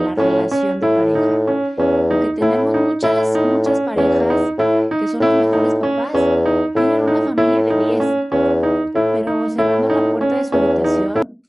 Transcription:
0.17 0.46 A2 medium
0.17 0.37 C#4 medium
0.51 0.69 C#4 medium
0.82 1.56 A2 medium
0.82 1.00 E4 medium
1.15 1.33 D#4 medium
1.47 1.65 C#4 medium
1.78 2.27 E2 medium
1.78 1.97 C#4 medium
2.11 2.28 D#4 medium
2.41 2.89 A2 medium
2.41 2.59 E4 medium
2.74 2.91 D#4 medium
3.03 3.75 A2 medium
3.03 3.21 E4 medium
3.35 3.52 D#4 medium
3.66 3.83 C#4 medium
3.96 4.45 E2 medium
3.96 4.15 C#4 medium
4.30 4.47 D#4 medium
4.58 4.86 A2 medium
4.58 4.77 E4 medium
4.91 5.08 D#4 medium
5.20 5.93 A2 medium
5.20 5.39 E4 medium
5.53 5.70 D#4 medium
5.83 6.01 C#4 medium
6.14 6.62 E2 medium
6.14 6.32 C#4 medium
6.46 6.63 D#4 medium
6.75 7.24 A2 medium
6.75 6.94 E4 medium
7.08 7.25 D#4 medium
7.38 8.11 A2 medium
7.38 7.55 E4 medium
7.70 7.88 D#4 medium
8.00 8.18 C#4 medium
8.32 8.81 E2 medium
8.32 8.49 C#4 medium
8.63 8.81 D#4 medium
8.95 9.23 A2 medium
8.95 9.13 E4 medium
9.27 9.45 D#4 medium
9.58 10.32 A2 medium
9.58 9.76 E4 medium
9.90 10.07 D#4 medium
10.21 10.39 C#4 medium
10.52 11.02 E2 medium
10.52 10.70 C#4 medium
10.84 11.02 D#4 medium
11.15 11.22 A2 medium
11.15 11.22 E4 medium

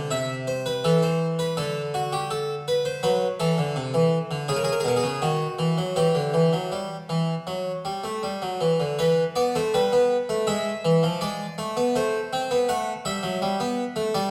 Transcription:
0.00 0.10 D3 medium
0.11 0.82 C3 medium
0.11 0.34 E5 medium
0.47 0.65 C5 medium
0.66 0.84 B4 medium
0.84 1.55 E3 medium
0.84 1.02 A4 medium
1.03 1.25 C5 medium
1.39 1.57 B4 medium
1.57 3.00 D3 medium
1.57 1.80 A4 medium
1.94 2.12 F#4 medium
2.13 2.30 G4 medium
2.31 2.53 A4 medium
2.68 2.85 B4 medium
2.85 3.03 C5 medium
3.03 3.26 F#3 medium
3.03 3.26 B4 medium
3.40 3.58 E3 medium
3.40 4.45 A4 medium
3.58 3.76 D3 medium
3.76 3.94 C3 medium
3.94 4.17 E3 medium
4.31 4.48 D3 medium
4.49 4.71 C#3 medium
4.49 4.57 G#4 medium
4.56 4.64 A#4 medium
4.64 4.72 G#4 medium
4.72 4.80 A#4 medium
4.80 4.88 G#4 medium
4.85 5.03 B2 medium
4.85 4.96 A#4 medium
4.96 5.22 G#4 medium
5.03 5.21 C#3 medium
5.22 5.45 D#3 medium
5.22 5.94 F#4 medium
5.59 5.77 E3 medium
5.78 5.96 F#3 medium
5.96 6.15 E3 medium
5.96 8.57 G4 medium
6.15 6.33 D3 medium
6.34 6.52 E3 medium
6.53 6.71 F#3 medium
6.72 6.95 G3 medium
7.09 7.33 E3 medium
7.47 7.71 F#3 medium
7.85 8.04 G3 medium
8.04 8.22 A3 soft
8.23 8.41 G3 medium
8.42 8.60 F#3 medium
8.61 8.79 E3 medium
8.80 8.98 D3 soft
8.99 9.22 E3 medium
8.99 9.22 B4 medium
9.36 9.54 B3 medium
9.36 9.54 D5 medium
9.55 9.73 A3 medium
9.55 9.74 C5 medium
9.74 9.92 G3 medium
9.74 10.46 B4 medium
9.93 10.15 B3 medium
10.29 10.47 A3 medium
10.47 10.70 G#3 medium
10.47 11.19 E5 medium
10.85 11.03 E3 medium
11.03 11.21 F3 medium
11.21 11.44 G#3 medium
11.21 11.93 D5 medium
11.58 11.76 A3 medium
11.77 11.95 B3 medium
11.96 12.18 A3 medium
11.96 12.67 C5 medium
12.33 12.50 C4 medium
12.51 12.68 B3 medium
12.69 12.91 A3 medium
12.69 12.91 F#5 medium
13.05 13.23 G3 medium
13.05 14.11 E5 medium
13.23 13.41 F#3 medium
13.42 13.59 G3 medium
13.60 13.82 B3 medium
13.96 14.14 A3 medium
14.14 14.30 G3 medium
14.14 14.30 D5 medium

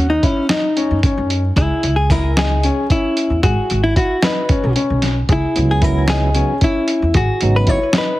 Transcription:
0.00 0.18 D#2 medium
0.10 0.24 D#4 medium
0.23 0.49 C#4 medium
0.23 0.42 E4 medium
0.23 kick medium
0.23 closed hi-hat medium
0.49 0.99 D#4 medium
0.49 0.69 D#4 medium
0.49 snare medium
0.49 closed hi-hat medium
0.77 0.96 C#4 medium
0.77 closed hi-hat medium
0.91 1.01 F#2 medium
1.03 1.41 C#4 medium
1.03 kick medium
1.03 closed hi-hat medium
1.18 1.49 F#2 medium
1.30 closed hi-hat medium
1.56 1.67 C#2 medium
1.56 1.94 E4 medium
1.56 1.95 G#4 medium
1.56 kick medium
1.56 closed hi-hat medium
1.83 2.68 C#2 medium
1.83 closed hi-hat medium
1.96 2.11 G#4 medium
2.10 2.30 E4 medium
2.10 2.37 A#4 medium
2.10 kick medium
2.10 snare soft
2.10 closed hi-hat medium
2.37 2.56 D#4 medium
2.37 2.87 G#4 medium
2.37 snare loud
2.37 closed hi-hat medium
2.63 2.83 C#4 medium
2.63 closed hi-hat medium
2.90 3.28 C#4 medium
2.90 3.40 E4 medium
2.90 kick medium
2.90 closed hi-hat medium
3.17 closed hi-hat medium
3.30 3.40 E2 medium
3.43 3.54 G#1 medium
3.43 3.83 F#4 medium
3.43 3.81 G#4 medium
3.43 kick medium
3.43 closed hi-hat medium
3.70 3.91 G#1 medium
3.70 closed hi-hat soft
3.84 3.97 E4 medium
3.96 4.15 E4 medium
3.96 4.24 F#4 medium
3.96 kick medium
3.96 closed hi-hat medium
4.22 4.41 D#4 medium
4.22 4.73 B4 medium
4.22 snare loud
4.22 closed hi-hat medium
4.49 4.68 C#4 medium
4.49 kick medium
4.49 closed hi-hat medium
4.64 4.74 B1 medium
4.76 5.14 C#4 medium
4.76 closed hi-hat medium
4.90 5.21 B1 medium
5.02 snare soft
5.02 closed hi-hat medium
5.29 5.39 C#2 medium
5.29 5.72 E4 medium
5.29 5.67 G#4 medium
5.29 kick medium
5.29 closed hi-hat medium
5.55 6.41 C#2 medium
5.55 6.30 C#3 medium
5.55 6.30 F#3 medium
5.55 6.30 B3 medium
5.55 6.30 E4 medium
5.55 closed hi-hat soft
5.71 5.84 G#4 medium
5.82 6.01 E4 medium
5.82 6.09 A#4 medium
5.82 kick medium
5.82 closed hi-hat medium
6.08 6.28 D#4 medium
6.08 6.59 G#4 medium
6.08 snare loud
6.08 closed hi-hat medium
6.34 6.54 C#3 soft
6.34 6.54 F#3 soft
6.34 6.54 B3 medium
6.34 6.54 C#4 medium
6.34 6.54 D#4 medium
6.34 closed hi-hat medium
6.61 6.99 C#4 medium
6.61 7.16 E4 medium
6.61 kick medium
6.61 closed hi-hat medium
6.88 closed hi-hat medium
7.02 7.13 E2 medium
7.14 7.25 G#1 medium
7.14 7.57 F#4 medium
7.14 7.52 G#4 medium
7.14 kick medium
7.14 closed hi-hat medium
7.41 7.63 G#1 medium
7.41 7.79 C#3 medium
7.41 7.80 F#3 soft
7.41 7.80 B3 soft
7.41 7.80 D#4 medium
7.41 closed hi-hat medium
7.56 7.69 B4 medium
7.67 7.87 E4 medium
7.67 7.96 C#5 medium
7.67 kick medium
7.67 closed hi-hat medium
7.93 8.13 D#4 medium
7.93 snare medium
7.93 closed hi-hat medium
7.98 8.19 B4 medium

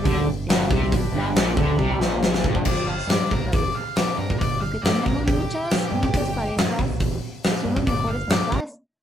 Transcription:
0.00 0.29 D4 medium
0.00 0.29 G4 medium
0.00 0.29 D5 medium
0.04 0.25 D2 medium
0.04 0.26 D3 medium
0.04 kick medium
0.04 open hi-hat medium
0.25 0.46 G1 medium
0.25 0.44 G2 medium
0.48 0.69 G1 loud
0.48 0.70 G2 loud
0.48 snare loud
0.48 open hi-hat medium
0.70 0.91 C2 loud
0.70 0.92 C3 loud
0.70 kick loud
0.92 1.11 G1 medium
0.92 1.10 G2 medium
0.92 1.26 D4 medium
0.92 1.26 G4 medium
0.92 1.26 B4 medium
0.92 kick medium
0.92 open hi-hat medium
1.12 1.33 G1 medium
1.12 1.35 G2 loud
1.35 1.55 A#1 loud
1.35 1.57 A#2 loud
1.35 2.03 D4 medium
1.35 2.03 G4 medium
1.35 2.03 B4 medium
1.35 snare loud
1.35 open hi-hat soft
1.57 1.77 D2 medium
1.57 1.78 D3 loud
1.57 kick loud
1.78 1.99 C2 medium
1.78 2.01 C3 medium
1.78 kick medium
2.00 2.41 A#1 medium
2.00 2.44 A#2 loud
2.00 snare medium
2.23 snare medium
2.34 snare medium
2.44 2.64 G1 medium
2.44 2.66 G2 loud
2.44 kick medium
2.55 kick medium
2.65 3.00 G1 medium
2.65 2.87 D5 medium
2.65 kick medium
2.65 crash loud
2.86 3.08 F5 medium
3.07 3.17 G2 medium
3.07 3.30 D5 medium
3.07 snare loud
3.07 open hi-hat medium
3.31 3.39 G1 medium
3.31 3.52 A#4 medium
3.31 kick medium
3.40 3.49 B1 medium
3.52 3.70 E1 medium
3.52 3.74 D5 medium
3.52 kick loud
3.52 open hi-hat soft
3.75 3.96 F5 medium
3.96 4.17 D5 medium
3.96 snare medium
3.96 open hi-hat medium
4.17 4.35 G2 medium
4.17 4.38 A#4 loud
4.30 kick medium
4.38 4.75 G1 medium
4.38 4.60 D5 medium
4.38 kick medium
4.38 open hi-hat medium
4.60 4.82 F5 medium
4.82 4.92 G2 medium
4.82 5.04 D5 medium
4.82 snare loud
4.82 open hi-hat medium
5.04 5.14 G1 medium
5.04 5.25 A#4 medium
5.04 kick medium
5.15 5.24 B1 medium
5.25 5.44 E1 medium
5.25 6.52 G4 medium
5.25 kick loud
5.25 open hi-hat soft
5.71 snare loud
5.71 open hi-hat medium
5.91 6.09 G2 medium
6.03 kick medium
6.13 6.48 G1 medium
6.13 kick loud
6.13 open hi-hat medium
6.57 6.65 G2 medium
6.57 snare loud
6.57 open hi-hat soft
6.79 6.87 G1 medium
6.79 kick medium
6.90 6.99 B1 medium
6.99 7.17 E1 medium
6.99 kick medium
6.99 open hi-hat medium
7.44 snare loud
7.44 open hi-hat soft
7.65 7.82 G2 medium
7.77 kick medium
7.87 8.22 G1 medium
7.87 8.08 D5 medium
7.87 kick medium
7.87 open hi-hat soft
8.07 8.29 F5 medium
8.28 8.38 G2 medium
8.28 8.52 D5 medium
8.28 snare loud
8.28 open hi-hat soft
8.52 8.61 G1 medium
8.52 8.61 A#4 medium
8.52 kick medium

